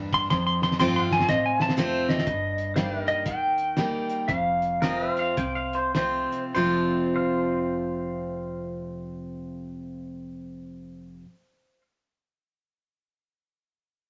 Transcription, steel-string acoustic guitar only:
0.00 0.28 G2 medium
0.30 1.25 F2 medium
0.79 1.26 F3 medium
0.79 1.27 A3 medium
0.79 1.27 C4 loud
0.79 1.27 F4 loud
1.28 2.23 C3 medium
1.77 2.24 F3 medium
1.77 2.25 A3 loud
1.77 2.25 C4 loud
1.77 2.25 F4 loud
2.27 3.22 G2 medium
2.76 3.24 G3 medium
2.76 3.24 A#3 medium
2.76 3.24 D#4 medium
2.76 3.25 G4 medium
3.26 4.25 D#3 medium
3.77 4.27 G3 medium
3.77 4.27 A#3 medium
3.77 4.27 D#4 medium
3.77 4.27 G4 medium
4.29 5.34 F2 medium
4.82 5.35 F3 medium
4.82 5.36 A3 medium
4.82 5.36 C4 medium
4.82 5.36 F4 medium
5.38 6.51 C3 medium
5.95 6.53 F3 medium
5.95 6.53 A3 medium
5.95 6.53 C4 medium
5.95 6.53 F4 medium
6.55 11.24 F2 medium
6.55 11.24 C3 medium
6.55 11.25 F3 medium
6.55 11.26 A3 medium
6.55 11.26 C4 medium
6.55 11.27 F4 medium

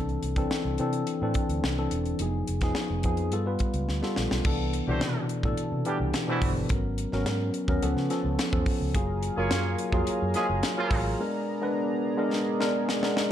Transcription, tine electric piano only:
0.00 0.31 E3 medium
0.00 0.31 C4 medium
0.00 0.31 D4 medium
0.00 0.31 A4 medium
0.37 0.73 E3 medium
0.37 0.74 C4 medium
0.37 0.74 D4 medium
0.37 0.74 A4 medium
0.79 1.16 E3 medium
0.79 1.16 C4 medium
0.79 1.16 D4 medium
0.79 1.17 A4 medium
1.22 1.70 E3 medium
1.22 1.71 C4 medium
1.22 1.71 D4 medium
1.22 1.71 A4 medium
1.78 2.14 E3 medium
1.78 2.15 C4 medium
1.78 2.15 D4 medium
1.78 2.15 A4 medium
2.21 2.57 F3 medium
2.21 2.57 B3 medium
2.21 2.57 D#4 medium
2.21 2.57 G#4 medium
2.62 2.99 F3 medium
2.62 2.99 B3 medium
2.62 2.99 D#4 medium
2.62 2.99 G#4 medium
3.04 3.32 F3 medium
3.04 3.32 B3 medium
3.04 3.33 D#4 medium
3.04 3.33 G#4 medium
3.32 3.45 G3 medium
3.32 3.45 B3 medium
3.32 3.45 F4 medium
3.32 3.45 A4 medium
3.46 3.95 G3 medium
3.46 3.96 B3 medium
3.46 3.96 F4 medium
3.46 3.96 B4 medium
4.02 4.39 G3 medium
4.02 4.40 B3 medium
4.02 4.40 F4 medium
4.02 4.40 A4 medium
4.45 4.82 E3 medium
4.45 4.82 B3 medium
4.45 4.82 D4 medium
4.45 4.82 A4 medium
4.88 5.36 B2 medium
4.88 5.36 E3 medium
4.88 5.37 D4 medium
4.88 5.37 F#4 medium
5.44 5.80 E3 medium
5.44 5.81 B3 medium
5.44 5.81 D4 medium
5.44 5.81 A4 medium
5.85 6.22 E3 medium
5.85 6.22 B3 medium
5.85 6.23 D4 medium
5.85 6.23 G4 medium
6.27 6.64 B2 medium
6.27 6.64 E3 medium
6.27 6.64 D4 medium
6.27 6.65 C5 medium
6.69 7.06 F#3 medium
6.69 7.07 B3 medium
6.69 7.07 C#4 medium
6.69 7.07 A#4 medium
7.12 7.61 F#3 medium
7.12 7.61 B3 medium
7.12 7.62 C#4 medium
7.12 7.62 A#4 medium
7.68 7.82 F#3 medium
7.68 7.81 B3 medium
7.68 7.82 C#4 medium
7.68 7.83 A#4 medium
7.82 8.07 F3 medium
7.82 8.07 B3 medium
7.82 8.07 C#4 medium
7.82 8.07 A4 medium
8.10 8.47 F3 medium
8.10 8.47 B3 medium
8.10 8.47 C#4 medium
8.10 8.47 A4 medium
8.52 8.89 F3 medium
8.52 8.89 B3 medium
8.52 8.89 C#4 medium
8.52 8.90 A4 medium
8.94 9.31 F#3 medium
8.94 9.31 A#3 medium
8.94 9.32 F4 medium
8.94 9.32 G#4 medium
9.37 9.86 F#3 medium
9.37 9.86 A#3 medium
9.37 9.86 F4 medium
9.37 9.86 A#4 loud
9.92 10.29 F#3 medium
9.92 10.29 A#3 medium
9.92 10.30 F4 medium
9.92 10.30 G#4 loud
10.36 10.72 F#3 medium
10.36 10.72 A#3 medium
10.36 10.72 F4 medium
10.36 10.73 G#4 medium
10.77 11.14 F#3 medium
10.77 11.14 A#3 medium
10.77 11.14 F4 medium
10.77 11.14 A#4 medium
11.19 11.56 G#3 medium
11.19 11.56 B3 medium
11.19 11.57 D4 medium
11.19 11.57 A#4 medium
11.61 12.10 G#3 medium
11.61 12.10 B3 medium
11.61 12.11 D4 medium
11.61 12.11 B4 loud
12.17 12.54 G#3 medium
12.17 12.54 B3 medium
12.17 12.54 D4 medium
12.17 12.55 A#4 loud
12.60 12.96 G#3 medium
12.60 12.97 B3 medium
12.60 12.97 D4 medium
12.60 12.97 A#4 medium
13.02 13.32 G#3 medium
13.02 13.32 B3 medium
13.02 13.32 D4 medium
13.02 13.32 A#4 medium

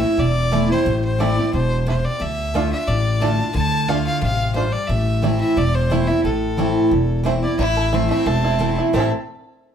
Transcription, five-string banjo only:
0.53 0.60 A3 medium
0.53 0.55 E4 medium
1.20 1.28 A3 medium
1.20 1.23 E4 medium
1.88 1.95 A3 medium
1.88 1.91 E4 medium
2.55 2.62 A3 medium
2.55 2.63 D4 medium
2.55 2.63 F4 medium
3.22 3.30 A3 medium
3.22 3.30 D4 medium
3.22 3.30 F4 medium
3.89 3.97 A3 medium
3.89 3.97 D4 medium
3.89 3.97 F4 medium
4.56 4.64 A3 medium
4.56 4.64 D4 medium
4.56 4.64 F4 medium
5.24 5.31 A3 medium
5.24 5.26 E4 medium
5.91 5.99 A3 medium
5.91 5.94 E4 medium
6.59 6.66 A3 medium
6.59 6.61 E4 medium
7.26 7.33 A3 medium
7.26 7.28 E4 medium
7.59 7.91 E4 medium
7.77 8.23 A4 medium
7.93 8.40 E4 medium
8.11 8.57 A3 medium
8.27 8.60 A4 medium
8.44 8.77 E4 medium
8.61 8.94 A4 medium
8.78 8.94 E4 medium
8.94 9.10 A3 medium
8.94 9.11 C4 medium
8.98 9.12 E4 medium
8.98 9.13 A4 medium

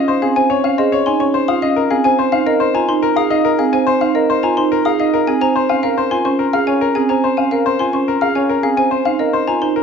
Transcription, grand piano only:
0.00 0.12 D#5 medium
0.08 0.26 C5 loud
0.22 0.40 G#4 medium
0.36 0.54 G#5 medium
0.50 0.68 C#5 loud
0.64 0.82 F5 medium
0.78 0.96 C5 medium
0.92 1.11 C#5 loud
1.07 1.25 G#5 medium
1.20 1.38 C#5 medium
1.34 1.52 C5 loud
1.48 1.67 F5 medium
1.62 1.81 D#5 medium
1.76 1.95 A#4 loud
1.91 2.09 G#4 medium
2.05 2.23 G#5 medium
2.19 2.37 C5 loud
2.32 2.51 F5 medium
2.46 2.65 A#4 medium
2.60 2.79 C5 loud
2.74 2.93 G#5 medium
2.88 3.07 C5 medium
3.03 3.21 A#4 loud
3.16 3.35 F5 medium
3.30 3.49 D#5 loud
3.45 3.63 A#4 loud
3.59 3.77 G#4 medium
3.73 3.91 G#5 medium
3.87 4.05 C5 loud
4.01 4.19 F5 medium
4.15 4.33 A#4 medium
4.30 4.47 C5 loud
4.43 4.61 G#5 medium
4.58 4.75 C5 medium
4.72 4.89 A#4 loud
4.86 5.03 F5 medium
5.00 5.17 D#5 medium
5.14 5.31 A#4 loud
5.28 5.46 G#4 medium
5.41 5.59 G#5 medium
5.56 5.73 C5 loud
5.70 5.87 F5 medium
5.83 6.01 A#4 medium
5.98 6.15 C5 loud
6.11 6.29 G#5 medium
6.25 6.43 C5 medium
6.39 6.57 A#4 loud
6.53 6.71 F5 medium
6.67 6.85 C#5 medium
6.81 6.99 A#4 loud
6.96 7.14 G#4 medium
7.10 7.28 G#5 medium
7.24 7.42 C5 loud
7.38 7.56 F5 medium
7.52 7.70 A#4 medium
7.66 7.84 C5 loud
7.80 7.98 G#5 medium
7.94 8.12 C5 medium
8.08 8.26 A#4 loud
8.22 8.40 F5 medium
8.36 8.54 C#5 medium
8.49 8.68 A#4 loud
8.63 8.81 G#4 medium
8.77 8.95 G#5 medium
8.91 9.09 C5 loud
9.06 9.24 F5 medium
9.20 9.38 A#4 medium
9.33 9.52 C5 loud
9.48 9.66 G#5 medium
9.62 9.80 C5 medium
9.76 9.83 A#4 loud

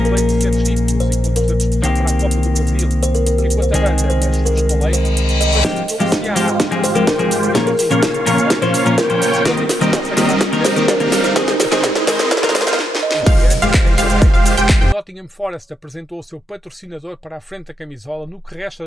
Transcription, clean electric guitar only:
0.00 1.80 A#2 medium
0.00 1.80 F3 medium
0.00 1.81 A#3 medium
0.00 1.81 C#4 medium
0.00 1.81 A#4 medium
1.82 3.71 D#3 medium
1.82 3.71 A#3 medium
1.82 3.71 C4 medium
1.82 3.72 G4 medium
3.73 5.61 D#3 medium
3.73 5.61 G#3 medium
3.73 5.62 C4 medium
3.73 5.62 G#4 medium
5.64 5.81 F3 medium
5.64 5.81 G#3 medium
5.64 5.82 C4 medium
5.64 5.82 G4 medium
6.00 6.11 F3 medium
6.00 6.11 G#3 medium
6.00 6.11 C4 medium
6.00 6.11 G4 medium
6.35 6.46 F3 medium
6.35 6.46 G#3 medium
6.35 6.47 C4 medium
6.35 6.47 G4 medium
6.71 6.82 F3 medium
6.71 6.82 G#3 medium
6.71 6.82 C4 medium
6.71 6.83 G#4 loud
6.95 7.06 F3 medium
6.95 7.06 G#3 medium
6.95 7.06 C4 medium
6.95 7.06 G4 medium
7.18 7.30 F3 medium
7.18 7.30 G#3 medium
7.18 7.30 C4 medium
7.18 7.30 G#4 medium
7.54 7.72 A#2 medium
7.54 7.72 F3 medium
7.54 7.72 A#3 medium
7.54 7.72 C#4 medium
7.54 7.72 A#4 medium
7.90 8.01 A#2 medium
7.90 8.01 F3 medium
7.90 8.01 A#3 medium
7.90 8.02 C#4 medium
7.90 8.02 A#4 medium
8.26 8.37 A#2 medium
8.26 8.37 F3 medium
8.26 8.37 A#3 medium
8.26 8.37 C#4 medium
8.26 8.37 A#4 loud
8.61 8.72 A#2 medium
8.61 8.73 F3 medium
8.61 8.73 A#3 medium
8.61 8.73 C#4 medium
8.61 8.73 C5 loud
8.85 8.96 A#2 medium
8.85 8.96 F3 medium
8.85 8.97 A#3 medium
8.85 8.97 C#4 medium
8.85 8.97 A#4 medium
9.09 9.20 A#2 medium
9.09 9.20 F3 medium
9.09 9.20 A#3 medium
9.09 9.21 C#4 medium
9.09 9.21 C5 medium
9.45 9.62 D#3 medium
9.45 9.62 A#3 medium
9.45 9.63 C4 medium
9.45 9.63 G4 medium
9.80 9.92 D#3 medium
9.80 9.92 A#3 medium
9.80 9.92 C4 medium
9.80 9.92 G4 medium
10.16 10.27 D#3 medium
10.16 10.27 A#3 medium
10.16 10.28 C4 medium
10.16 10.28 G4 loud
10.52 10.63 D#3 medium
10.52 10.63 A#3 medium
10.52 10.63 C4 medium
10.52 10.64 A#4 loud
10.76 10.87 D#3 medium
10.76 10.87 A#3 medium
10.76 10.87 C4 medium
10.76 10.87 G4 medium
11.00 11.11 D#3 medium
11.00 11.11 A#3 medium
11.00 11.11 C4 medium
11.00 11.11 A#4 loud
11.35 11.53 D#3 medium
11.35 11.53 G#3 medium
11.35 11.53 C4 medium
11.35 11.53 G#4 loud
11.71 11.82 D#3 medium
11.71 11.82 G#3 medium
11.71 11.82 C4 medium
11.71 11.83 G#4 medium
12.07 12.18 D#3 medium
12.07 12.18 G#3 medium
12.07 12.18 C4 medium
12.07 12.18 G#4 medium
12.42 12.53 D#3 medium
12.42 12.54 G#3 medium
12.42 12.54 C4 medium
12.42 12.54 A#4 loud

